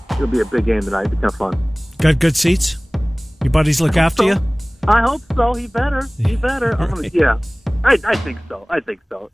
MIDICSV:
0, 0, Header, 1, 2, 480
1, 0, Start_track
1, 0, Tempo, 472441
1, 588, Time_signature, 4, 2, 24, 8
1, 9195, End_track
2, 0, Start_track
2, 0, Title_t, "Drums"
2, 109, Note_on_c, 9, 36, 110
2, 109, Note_on_c, 9, 39, 107
2, 210, Note_off_c, 9, 36, 0
2, 210, Note_off_c, 9, 39, 0
2, 349, Note_on_c, 9, 46, 93
2, 450, Note_off_c, 9, 46, 0
2, 589, Note_on_c, 9, 36, 105
2, 690, Note_off_c, 9, 36, 0
2, 829, Note_on_c, 9, 46, 98
2, 930, Note_off_c, 9, 46, 0
2, 1069, Note_on_c, 9, 36, 107
2, 1170, Note_off_c, 9, 36, 0
2, 1309, Note_on_c, 9, 46, 93
2, 1410, Note_off_c, 9, 46, 0
2, 1549, Note_on_c, 9, 36, 103
2, 1650, Note_off_c, 9, 36, 0
2, 1789, Note_on_c, 9, 46, 95
2, 1890, Note_off_c, 9, 46, 0
2, 2029, Note_on_c, 9, 36, 99
2, 2130, Note_off_c, 9, 36, 0
2, 2269, Note_on_c, 9, 46, 96
2, 2370, Note_off_c, 9, 46, 0
2, 2509, Note_on_c, 9, 36, 102
2, 2610, Note_off_c, 9, 36, 0
2, 2748, Note_on_c, 9, 46, 88
2, 2850, Note_off_c, 9, 46, 0
2, 2989, Note_on_c, 9, 36, 101
2, 3090, Note_off_c, 9, 36, 0
2, 3229, Note_on_c, 9, 46, 91
2, 3330, Note_off_c, 9, 46, 0
2, 3469, Note_on_c, 9, 36, 100
2, 3570, Note_off_c, 9, 36, 0
2, 3709, Note_on_c, 9, 46, 91
2, 3810, Note_off_c, 9, 46, 0
2, 3948, Note_on_c, 9, 36, 101
2, 4050, Note_off_c, 9, 36, 0
2, 4188, Note_on_c, 9, 46, 88
2, 4290, Note_off_c, 9, 46, 0
2, 4428, Note_on_c, 9, 36, 104
2, 4530, Note_off_c, 9, 36, 0
2, 4669, Note_on_c, 9, 46, 88
2, 4770, Note_off_c, 9, 46, 0
2, 4908, Note_on_c, 9, 36, 100
2, 5010, Note_off_c, 9, 36, 0
2, 5148, Note_on_c, 9, 46, 88
2, 5250, Note_off_c, 9, 46, 0
2, 5388, Note_on_c, 9, 36, 96
2, 5490, Note_off_c, 9, 36, 0
2, 5628, Note_on_c, 9, 46, 88
2, 5730, Note_off_c, 9, 46, 0
2, 5869, Note_on_c, 9, 36, 97
2, 5970, Note_off_c, 9, 36, 0
2, 6108, Note_on_c, 9, 46, 85
2, 6210, Note_off_c, 9, 46, 0
2, 6349, Note_on_c, 9, 36, 106
2, 6450, Note_off_c, 9, 36, 0
2, 6589, Note_on_c, 9, 46, 91
2, 6690, Note_off_c, 9, 46, 0
2, 6829, Note_on_c, 9, 36, 100
2, 6930, Note_off_c, 9, 36, 0
2, 7069, Note_on_c, 9, 46, 87
2, 7170, Note_off_c, 9, 46, 0
2, 7309, Note_on_c, 9, 36, 97
2, 7410, Note_off_c, 9, 36, 0
2, 7548, Note_on_c, 9, 46, 84
2, 7650, Note_off_c, 9, 46, 0
2, 7789, Note_on_c, 9, 36, 94
2, 7890, Note_off_c, 9, 36, 0
2, 8028, Note_on_c, 9, 46, 87
2, 8130, Note_off_c, 9, 46, 0
2, 8268, Note_on_c, 9, 38, 93
2, 8268, Note_on_c, 9, 39, 77
2, 8268, Note_on_c, 9, 43, 88
2, 8370, Note_off_c, 9, 38, 0
2, 8370, Note_off_c, 9, 39, 0
2, 8370, Note_off_c, 9, 43, 0
2, 9195, End_track
0, 0, End_of_file